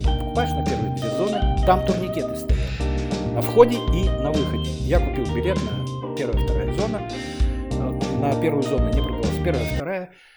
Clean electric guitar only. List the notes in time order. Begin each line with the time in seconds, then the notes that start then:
0.08 G5
0.39 G5
1.02 D#5
1.33 G5
1.63 D#5
3.46 G4
3.75 C5
4.07 D#5
4.36 C5
4.99 F4
5.14 G4
5.29 A#4
5.45 C5
6.08 A#4
6.37 A#4
6.68 G4
6.99 F4
7.13 C4
8.66 D#5
8.98 C5
9.13 A#4
9.29 G4
9.45 F4
9.59 D#4
9.74 C4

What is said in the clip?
Вот покупаешь на первые две зоны, там турникеты стояли на входе и на выходе. Я купил билет на первая, вторая зона. Э, на первую зону не продавалась. Первая, вторая,